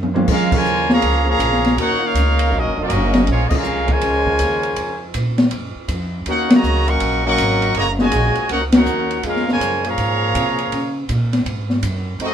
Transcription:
Already playing: F#2
0.03 mid tom
0.14 G#3 A#3 C4 C#4 F4, mid tom
0.28 F2 G#3 C#4 F4 G#4 A#4 F5, kick, crash
0.52 C#3 F3 G#3 F4 A#4 C#5 G#5, kick, crash
0.65 D#2, hi-hat pedal
0.89 C#3 F3 A#3 G#4 C#5 F5 A#5, snare
1.02 C#2, ride
1.25 C#3 F3 A#3 G#4 C#5
1.29 F5 A#5
1.39 A#1, hi-hat pedal, ride
1.53 snare
1.65 snare, ride
1.76 D#2 A#3 C#4 D#4 F#4 A#4 C#5 F#5, ride
2.00 A#3 C#4 F4
2.04 D#4 A#4 C#5 F5
2.14 C#2, hi-hat pedal, ride
2.39 ride
2.51 A#1 F#3 A#3 D#4
2.57 C#4 F#4 A#4 D#5
2.65 F#1
2.75 D#1 F#3 A#3 D#4
2.81 C#4 F#4 A#4 D#5
2.90 F#1, hi-hat pedal, ride
3.14 snare, ride
3.27 A#1 F3 G#3 C#4 G#4 C#5, ride
3.31 A#3 F4
3.48 G#3 C#4 F4 D#5, muted upright bass stroke, kick, crash
3.56 C#4 G#4 A#4 F5
3.64 C2, hi-hat pedal
3.87 C#3 F3 G#3, kick, ride
3.91 F4 A#4 C#5 G#5
4.01 C#2, ride
4.26 kick
4.39 D#2, hi-hat pedal, ride
4.63 ride
4.76 F2, ride
5.14 A#2, hi-hat pedal, ride
5.38 snare, ride
5.51 F#2, ride
5.75 muted upright bass stroke
5.88 F2, hi-hat pedal, ride
6.26 D#2 A#3 C#4 D#4 F#4 A#4 C#5 F#5, ride
6.50 C#3 F#3 A#3 F#4 C#5 D#5 A#5, snare, ride
6.63 C#2, hi-hat pedal
6.87 F#3 A#3 C#4 A#4 D#5 F#5 C#6, ride
7.00 A#1, ride
7.25 F#3 A#3 C#4 A#4 D#5 F#5 C#6
7.38 G#1, hi-hat pedal, ride
7.62 ride
7.75 F#1 C#3 F#3 A#3 F#4 C#5 D#5 A#5, ride
7.99 A#2 C#3 G#3 F#4 C#5 D#5 G#5, snare
8.12 A#1, hi-hat pedal, ride
8.35 muted upright bass stroke, ride
8.49 C#2 A#3 C#4 D#4 F#4 A#4 C#5 F#5, ride
8.72 A#3 C#4 D#4 F#4 A#4 C#5 F#5, snare, ride
8.85 D#2, hi-hat pedal
9.11 ride
9.23 F2 G#3 C#4 F4 G#4 A#4 F5, ride
9.36 snare
9.48 C#3 F3 G#3 F4 A#4 C#5 G#5, snare
9.60 F#2, hi-hat pedal, ride
9.84 A#2 F3 A#3 G#4 C#5 F5 A#5, ride
9.98 G#2, ride
10.35 C3, hi-hat pedal, ride
10.59 ride
10.72 C#3, ride
11.09 A#2, hi-hat pedal, ride
11.33 snare, ride
11.45 G#2, ride
11.70 snare
11.82 F#2, hi-hat pedal, ride
12.19 F2 A3 C4 D#4, ride
12.23 C4 F#4 A4 D#5

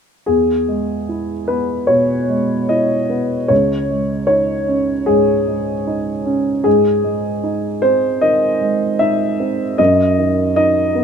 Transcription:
0.26 E2 G#4
0.68 G#3
1.09 E4
1.48 B3 B4
1.87 B2 C#5
2.29 G#3
2.69 E4 D#5
3.09 B3
3.48 C#2 C#5
3.91 G#3
4.27 D#4 C#5
4.68 C#4
5.06 G#2 G#4
5.47 G#3
5.87 D#4
6.26 C#4
6.64 G#2 G#4
7.04 G#3
7.43 D#4
7.82 C4 C5
8.21 D#3 D#5
8.61 G#3
8.99 D#4 E5
9.40 C4
9.78 F#2 D#5
10.19 D#3
10.56 D#4 D#5
10.95 B3

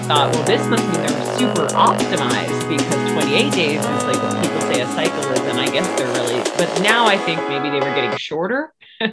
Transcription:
Already playing: B2 G#3 F#4
0.03 cabasa
0.16 B1, cabasa
0.33 kick, snare, closed hi-hat, cabasa
0.46 B3 D#4 F#4 G#4, closed hi-hat, cabasa
0.63 cabasa
0.77 B3 D#4 F#4 G#4, snare, cabasa
0.94 G#1, closed hi-hat, cabasa
1.08 snare, closed hi-hat, cabasa
1.25 cabasa
1.38 G#3, cabasa
1.55 G#1 G#3, kick, closed hi-hat, cabasa
1.69 closed hi-hat, cabasa
1.87 closed hi-hat
1.99 B3 D#4 F#4 G#4, kick, snare, cabasa
2.16 B3 D#4 F#4 G#4, closed hi-hat, cabasa
2.30 kick, snare, closed hi-hat, cabasa
2.48 B3 D#4 F#4 G#4, cabasa
2.61 kick, cabasa
2.78 snare, closed hi-hat, cabasa
2.91 B3 D#4 F#4 G#4, closed hi-hat, cabasa
3.08 cabasa
3.21 B3 D#4 F#4 G#4, snare, cabasa
3.38 closed hi-hat, cabasa
3.51 A1 A2 C#4, kick, snare, closed hi-hat, cabasa
3.69 cabasa
3.82 B3, cabasa
4.00 kick, closed hi-hat, cabasa
4.14 A1, snare, closed hi-hat, cabasa
4.31 closed hi-hat
4.44 B3 C#4 E4 G#4, kick, snare, cabasa
4.61 B3 C#4 E4 G#4, closed hi-hat, cabasa
4.74 snare, closed hi-hat, cabasa
4.91 cabasa
5.05 C#2 C#4, snare, cabasa
5.22 C#4, kick, closed hi-hat, cabasa
5.36 B3 C#4 E4 G#4, snare, closed hi-hat, cabasa
5.53 cabasa
5.67 B3 C#4 E4 G#4, snare, cabasa
5.84 A1, closed hi-hat, cabasa
5.98 snare, closed hi-hat, cabasa
6.15 snare, closed hi-hat, cabasa
6.27 cabasa
6.45 A1, kick, snare, closed hi-hat, cabasa
6.59 snare, closed hi-hat, cabasa
6.76 snare, closed hi-hat
6.88 B3 C#4 E4 G#4, kick, snare, cabasa
7.06 A1 B3 C#4 E4 G#4, snare, cabasa
7.38 B3 C#4 E4 G#4
7.81 B3 C#4 E4 G#4
8.12 B3 C#4 E4 G#4

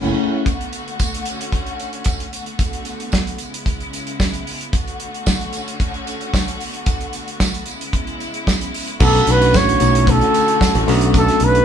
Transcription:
Already playing: F#1 E3 A3 C#4 E4 F#4 G#4
0.46 D3 A3 B3 F#4, kick, closed hi-hat, tambourine
0.61 closed hi-hat
0.73 closed hi-hat, tambourine
0.88 closed hi-hat
0.99 kick, closed hi-hat, tambourine
1.14 closed hi-hat
1.25 C#4, closed hi-hat, tambourine
1.41 closed hi-hat
1.52 kick, closed hi-hat, tambourine
1.66 closed hi-hat
1.80 closed hi-hat, tambourine
1.93 closed hi-hat
2.04 kick, closed hi-hat, tambourine
2.20 closed hi-hat
2.33 D3 A3 B3 F#4, closed hi-hat, tambourine
2.46 closed hi-hat
2.59 kick, closed hi-hat, tambourine
2.73 closed hi-hat
2.85 closed hi-hat, tambourine
3.00 closed hi-hat
3.12 kick, snare, tambourine
3.27 closed hi-hat
3.38 C#3 G#3 E4, closed hi-hat, tambourine
3.54 closed hi-hat
3.66 kick, closed hi-hat, tambourine
3.80 closed hi-hat
3.93 closed hi-hat, tambourine
4.07 closed hi-hat
4.20 kick, snare, tambourine
4.34 closed hi-hat
4.47 open hi-hat, tambourine
4.61 closed hi-hat
4.72 D3 A3 F#4, kick, closed hi-hat, tambourine
4.88 closed hi-hat
5.00 closed hi-hat
5.14 closed hi-hat
5.26 kick, snare, tambourine
5.41 closed hi-hat
5.53 C#4, closed hi-hat, tambourine
5.68 closed hi-hat
5.80 kick, closed hi-hat, tambourine
5.94 closed hi-hat
6.07 closed hi-hat, tambourine
6.21 closed hi-hat
6.34 kick, snare, tambourine
6.48 closed hi-hat
6.59 B3, open hi-hat, tambourine
6.74 closed hi-hat
6.86 kick, closed hi-hat, tambourine
7.01 closed hi-hat
7.13 closed hi-hat, tambourine
7.28 closed hi-hat
7.40 kick, snare, tambourine
7.54 closed hi-hat
7.66 C#3 G#3 E4, closed hi-hat, tambourine
7.81 closed hi-hat
7.93 kick, closed hi-hat
8.07 closed hi-hat
8.20 closed hi-hat, tambourine
8.34 closed hi-hat
8.47 kick, snare, tambourine
8.61 closed hi-hat
8.74 open hi-hat, tambourine
8.87 closed hi-hat
8.99 B1 D3 A3 B3 C#4 D4 F#4 A4, kick, crash, tambourine
9.15 snare, closed hi-hat
9.27 B1, closed hi-hat
9.31 B4
9.40 A3 C#4 D4 F#4, closed hi-hat
9.54 A1 C#5, kick, snare, tambourine
9.69 closed hi-hat
9.79 B1 A3 C#4 E4 F#4, closed hi-hat, tambourine
9.95 closed hi-hat
10.07 A4, kick, closed hi-hat, tambourine
10.21 closed hi-hat
10.34 closed hi-hat, tambourine
10.48 closed hi-hat
10.61 kick, snare, tambourine
10.75 A1, closed hi-hat
10.86 B1 A3 B3 C#4 D4 F#4, open hi-hat, tambourine
11.01 closed hi-hat
11.14 A4, kick, closed hi-hat, tambourine
11.28 snare, closed hi-hat
11.40 B1, closed hi-hat
11.45 B4
11.53 A3 C#4 D4 F#4, closed hi-hat

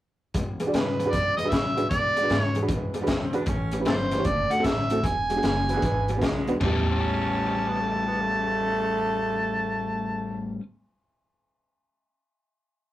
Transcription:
0.34 E2 B2, kick, closed hi-hat
0.60 E2 B2 G#4 B4, closed hi-hat
0.67 D4 F#4 G#4 D5
0.74 E2 G#2 C#3 B4, snare, closed hi-hat
0.99 E2 B2 G#4 B4, closed hi-hat
1.05 D4 F#4 G#4 B4
1.12 E2 F#2 B2 D5, kick, closed hi-hat
1.37 E2 B2 G#4 B4 D#5, closed hi-hat
1.45 D4 F#4 G#4 B4
1.49 E2 A2 C#3 E5, kick, closed hi-hat
1.53 snare
1.77 E2 B2 D4 F#4 G#4 B4, closed hi-hat
1.89 E2 B2 D5, kick, closed hi-hat
2.16 E2 B2 G#4 D5, closed hi-hat
2.22 D4 F#4 G#4 B4
2.30 E2 G#2 C#3, snare, closed hi-hat
2.41 C#5
2.55 E2 B2 E3 G#4 B4, closed hi-hat
2.62 D4 F#4 G#4 B4
2.68 E2 F#2 B2, kick, closed hi-hat
2.94 E2 B2 G3 G#4 B4, closed hi-hat
3.02 D4 F#4 G#4 B4
3.07 E2 C#3 C4, kick, snare, closed hi-hat
3.33 E2 B2 D4 F#4 G#4 B4, muted upright bass stroke, closed hi-hat
3.46 A1 A2 E3 C#4, kick, closed hi-hat
3.72 A2 E3 G4 B4, closed hi-hat
3.80 C#4 E4 G4 B4
3.85 G1 A2 F#3 E4 A4 C5, snare, closed hi-hat
4.11 A2 E3 G4 B4, snare, closed hi-hat
4.18 C#4 E4 G4 C#5
4.25 F#1 D3 A3 D5, kick, closed hi-hat
4.50 D3 A3 F#4 A4 F#5, muted upright bass stroke, closed hi-hat
4.59 C4 E4 F#4 A4
4.64 A1 D3 B3 E5, kick, snare, closed hi-hat
4.90 D3 A3 C4 E4 F#4 A4, closed hi-hat
5.04 E1 E2 B2 G#5, kick, closed hi-hat
5.30 E2 B2 F#4 G#4, closed hi-hat
5.36 B3 D4 F#4 G#4
5.43 F#1 E2 C#3, snare, closed hi-hat
5.69 E2 B2 E3 F#4 B4, closed hi-hat
5.76 B3 D4 F#4 G#4
5.82 G#1 E2 B2, kick, closed hi-hat
6.08 E2 B2 G3 F#4 B4, closed hi-hat
6.17 B3 D4 F#4 B4
6.21 E2 C#3 G#3, kick, snare, closed hi-hat
6.47 E2 B2 B3 D4 F#4 B4, closed hi-hat
6.60 A1 A2 G3 B3 C#4 E4 A5, kick, floor tom, ride bell
6.65 C#4 G4
6.90 C#4
7.68 B3
7.81 A3
8.08 B3
8.21 A3

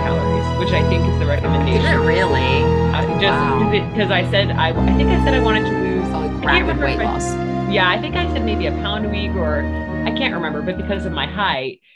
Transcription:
Already playing: E1 E2 B2 E3 G#3 B3 E4 G#4 B4 B5
0.01 B3 B4 E5
0.21 G#3 G#4 G#5
0.36 G#3
0.42 B3 B4 E5
0.62 E1 E2 G#3 E4 G#4 G#5
0.82 B3 B4 E5
0.89 G#3
1.02 G#3 G#4 G#5
1.23 B3 B4 E5
1.42 E1 E2 E3 G#3 G#4 A#4 G#5 A#5
1.63 B3 B4 E5
1.70 E4
1.83 G#3 G#4 G#5
1.98 G#3
2.04 B3 B4 E5
2.24 E1 E2 G#3 E4 G#4 G#5
2.43 B3 B4 E5
2.53 G#3
2.64 G#3 G#4 G#5
2.84 B3 B4 E5
3.06 E1 E2 G#3 E4 G#4 B4 G#5
3.26 B3 B4 E5
3.36 B4
3.47 G#3 G#4 G#5
3.63 G#3
3.68 B3 B4 E5
3.88 E1 E2 G#3 E4 G#4 G#5
4.10 B3 B4 E5
4.19 G#3
4.31 G#3 G#4 G#5
4.47 B4
4.53 B3 B4 E5
4.73 C2 C3 D#4 G4 A4 C5 A5
4.96 C4 D#4 D#5
5.15 D#4 G4 C5
5.30 C4
5.36 C4 D#4 D#5
5.57 C2 G2 G3 D#4 G4 C5
5.79 C4 D#4 D#5
5.85 C4
5.98 D#4 G4 C5 G5
6.20 C4 D#4 D#5
6.40 C2 C4 D#4 F4 G4 C5 F5
6.62 C4 D#4 D#5
6.83 D#4 G4 C5
7.04 C4 D#4 D#5
7.25 C2 G3 D#4 G4 C5
7.47 C4 D#4 D#5
7.67 D#4 G4 C5
7.90 C4 D#4 D#5
8.11 D#2 D#3 D#4 F4 F#4 C#5 F5
8.33 C#4 D#4 D#5
8.41 C#5
8.55 D#4 F#4 C#5
8.71 F#3
8.75 C#4 D#4 D#5
8.98 D#2 A#2 D#4 F#4 C#5 D#5 A#5
9.20 C#4 D#4 D#5
9.29 F#3
9.41 D#4 F#4 C#5
9.63 C#4 D#4 D#5
9.84 D#2 F#3 D#4 F#4 C#5
9.88 F#4 C#5
10.05 C#4 D#4 D#5
10.27 D#4 F#4 C#5 G#5
10.49 C#4 D#4 D#5
10.71 D#2 A#3 D#4 F#4 C#5 F#5
10.93 C#4 D#4 D#5
11.02 F#3
11.16 D#4 F#4 C#5
11.31 C#5
11.37 C#4 D#4 D#5

